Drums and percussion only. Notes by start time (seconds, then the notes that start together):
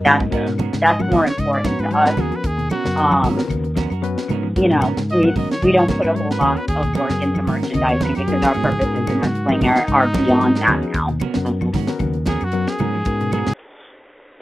0.05 closed hi-hat, claves, shekere
0.20 kick
0.32 kick, closed hi-hat
0.46 snare, closed hi-hat
0.58 closed hi-hat, high conga, low conga, claves
0.73 snare, closed hi-hat
0.86 closed hi-hat
0.99 high conga, claves
1.12 kick, open hi-hat, high conga, low conga
1.26 snare, closed hi-hat
1.38 kick, closed hi-hat, claves
1.53 closed hi-hat
1.64 kick, snare, closed hi-hat, high conga
1.79 closed hi-hat, claves
1.91 closed hi-hat
2.06 snare, closed hi-hat
2.17 snare, closed hi-hat, high conga, low conga, claves
2.32 closed hi-hat
2.44 kick, closed hi-hat
2.59 closed hi-hat
2.70 closed hi-hat, high conga, claves
2.85 snare, closed hi-hat
2.97 closed hi-hat
3.11 high conga, claves
3.24 kick, snare, open hi-hat, high conga, low conga
3.39 snare
3.50 kick, closed hi-hat, claves
3.64 closed hi-hat
3.77 kick, snare, closed hi-hat, high conga
3.90 closed hi-hat, claves
4.04 closed hi-hat
4.18 snare, closed hi-hat
4.29 closed hi-hat, low conga, claves
4.56 kick, closed hi-hat
4.71 closed hi-hat
4.81 snare, closed hi-hat, high conga, low conga, claves
4.97 snare, closed hi-hat
5.10 closed hi-hat
5.23 high conga, claves
5.36 kick, open hi-hat, high conga, low conga
5.51 snare, closed hi-hat
5.61 kick, closed hi-hat, high conga, claves
5.78 closed hi-hat
5.88 kick, snare, closed hi-hat, high conga, low conga
6.03 closed hi-hat, claves
6.16 closed hi-hat
6.31 snare, closed hi-hat
6.41 closed hi-hat, low conga, claves
6.57 closed hi-hat
6.68 kick, closed hi-hat
6.83 kick, closed hi-hat
6.94 closed hi-hat, high conga, claves
7.10 snare, closed hi-hat
7.22 closed hi-hat
7.35 high conga, claves
7.47 open hi-hat, high conga, low conga
7.63 snare
7.74 kick, closed hi-hat, claves
7.89 closed hi-hat
8.01 snare, closed hi-hat, high conga, low conga
8.15 snare, closed hi-hat, claves
8.28 closed hi-hat, high conga
8.42 kick, snare, closed hi-hat, high conga
8.53 closed hi-hat, claves
8.64 low conga
8.72 low conga
8.82 kick, closed hi-hat
8.96 closed hi-hat
9.07 snare, closed hi-hat, high conga, low conga, claves
9.23 snare, closed hi-hat, high conga
9.35 closed hi-hat
9.49 high conga, claves
9.61 kick, open hi-hat, high conga, low conga
9.76 snare, closed hi-hat
9.87 kick, closed hi-hat, claves
10.03 closed hi-hat
10.14 kick, snare, closed hi-hat, high conga
10.28 closed hi-hat, claves
10.41 closed hi-hat
10.55 snare, closed hi-hat
10.67 closed hi-hat, high conga, low conga, claves
10.83 closed hi-hat
10.94 kick, closed hi-hat
11.09 closed hi-hat
11.20 closed hi-hat, high conga, low conga, claves
11.34 snare, closed hi-hat, high conga
11.46 closed hi-hat
11.61 high conga, claves
11.74 kick, snare, open hi-hat, high conga, low conga
11.87 snare
11.99 kick, closed hi-hat, high conga, claves
12.13 closed hi-hat
12.26 kick, snare, closed hi-hat, high conga
12.41 closed hi-hat, claves
12.52 closed hi-hat
12.67 snare, closed hi-hat
12.79 closed hi-hat, low conga, claves
13.05 kick, closed hi-hat
13.21 closed hi-hat
13.32 closed hi-hat, high conga, claves
13.46 snare, closed hi-hat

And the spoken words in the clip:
That's Yeah. that's more important to us. Um, you know, we we don't put a whole lot of work into merchandising because our purposes in wrestling are, are beyond that now. Mm-hmm.